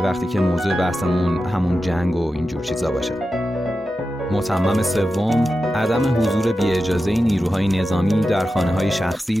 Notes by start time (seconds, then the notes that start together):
Already playing: B4 F#5 B5
0.05 B2
0.37 F#3 B3 D#4 D#5 D#6
0.58 F#5 F#6
0.70 C#3 F3 B3 C#4 G#5 G#6
0.93 C#6
1.04 F#2 F#3 A#3 C#4 D#5 D#6
1.27 C#6
1.37 B1 B2 B4 F#5 B5
1.70 F#1 F#2
2.02 F#3 B3 D#4
2.34 B1 B2
2.56 G#4 B4
2.68 B1 B2 B4 D#5
2.88 A#4 C#5
3.00 F#3 B3 D#4 B4 D#5
3.21 C#5 F5
3.32 B1 B2 C#5 E5
3.54 B4 D5
3.65 G#3 B3 F4 C#5 E5
3.86 B4 D#5
3.98 C#2 C#3 G#4 B4
4.19 A#4 C#5
4.31 F#3 A#3 E4
4.52 C#5 E5
4.64 F#1 F#2 A#4 C#5
4.84 B4 D#5
4.97 F#3 A#3 E4 A#4 C#5
5.29 D#2 D#3 D#5 F#5
5.49 D#5 F#5
5.63 F#3 B3 F#4 B4 D#5
5.82 A#4 C#5
5.94 E2 E3 G#4 B4
6.15 D5
6.25 G#3 B3 E4 A#4 C#5
6.47 B4
6.59 F#1 F#2 F#4 A#4
6.91 E1 E2
7.25 D#1 D#2
7.58 C#2
7.78 A#4 C#5
7.90 D#2 D#3 G#4 B4
8.11 A#4 C#5
8.24 F#3 B3 B4 D#5
8.45 D#5 F#5
8.56 G#1 G#2 C#5 E5
8.77 C5 D#5
8.90 F#3 G#3 C4 C#5 E5
9.11 C5 D#5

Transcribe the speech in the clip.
وقتی که موضوع بحثمون همون جنگ و اینجور چیزا باشه. متمم سوم عدم حضور بی اجازه نیروهای نظامی در خانه های شخصی